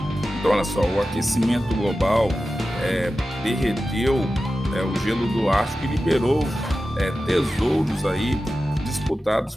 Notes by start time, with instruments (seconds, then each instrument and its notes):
Already playing: picked electric bass G1, lead electric guitar C6
0.10 distorted electric guitar G2 D3
0.23 picked electric bass G1, distorted electric guitar G2 D3 G3, lead electric guitar A#5, snare, crash
0.53 distorted electric guitar G2 D3, crash
0.69 distorted electric guitar G2 D3
0.82 picked electric bass D1, distorted electric guitar D2 A2 D3, lead electric guitar A5, kick, crash
1.11 picked electric bass D1, distorted electric guitar D2 A2, crash
1.27 distorted electric guitar D2 A2
1.41 picked electric bass C2, distorted electric guitar D2 A2, snare, crash
1.70 distorted electric guitar D2 A2, kick, crash
1.75 lead electric guitar F5
1.86 distorted electric guitar D2 A2
2.00 picked electric bass D1, distorted electric guitar D2 A2, kick, crash
2.30 picked electric bass D2, distorted electric guitar D2 A2, kick, crash
2.46 distorted electric guitar D2 A2
2.59 picked electric bass A#1, distorted electric guitar D2 A2 D3, snare, crash
2.89 distorted electric guitar D2 A2, crash
3.04 distorted electric guitar D2 A2
3.18 picked electric bass C2, distorted electric guitar C3 G3 C4, lead electric guitar F5, kick, crash
3.48 picked electric bass C2, distorted electric guitar C3 G3, crash
3.62 distorted electric guitar C3 G3, kick
3.77 picked electric bass G1, distorted electric guitar C3 G3, lead electric guitar G5, snare, crash
4.06 picked electric bass C2, distorted electric guitar C3 G3, kick, crash
4.22 distorted electric guitar C3 G3
4.36 picked electric bass C2, distorted electric guitar C3 G3, lead electric guitar C6, kick, crash
4.65 picked electric bass C2, distorted electric guitar C3 G3, kick, crash
4.80 distorted electric guitar C3 G3
4.94 picked electric bass C2, distorted electric guitar C3 G3 C4, snare, crash
5.23 distorted electric guitar C3 G3, lead electric guitar A#5, crash
5.38 distorted electric guitar C3 G3
5.52 picked electric bass D1, distorted electric guitar D2 A2 D3, lead electric guitar A5, kick, crash
5.81 picked electric bass D1, distorted electric guitar D2 A2, crash
5.97 distorted electric guitar D2 A2, kick
6.11 picked electric bass C2, distorted electric guitar D2 A2, snare, crash
6.41 distorted electric guitar D2 A2, kick, crash
6.56 distorted electric guitar D2 A2
6.63 lead electric guitar C6
6.70 picked electric bass D1, distorted electric guitar D2 A2, lead electric guitar D6, kick, crash
6.99 picked electric bass D2, distorted electric guitar D2 A2, kick, crash
7.15 distorted electric guitar D2 A2
7.29 picked electric bass F#1, distorted electric guitar D2 A2 D3, snare, crash
7.59 picked electric bass G1, distorted electric guitar G2 D3 G3, kick, crash
7.75 distorted electric guitar G2 D3
7.88 picked electric bass G1, distorted electric guitar G2 D3, lead electric guitar A5, crash
8.18 picked electric bass G1, distorted electric guitar G2 D3, crash
8.33 distorted electric guitar G2 D3, kick
8.47 picked electric bass D2, distorted electric guitar G2 D3, snare, crash
8.75 picked electric bass G1, kick, crash
8.80 distorted electric guitar G2 D3
8.94 distorted electric guitar G2 D3
9.06 picked electric bass G1, kick, crash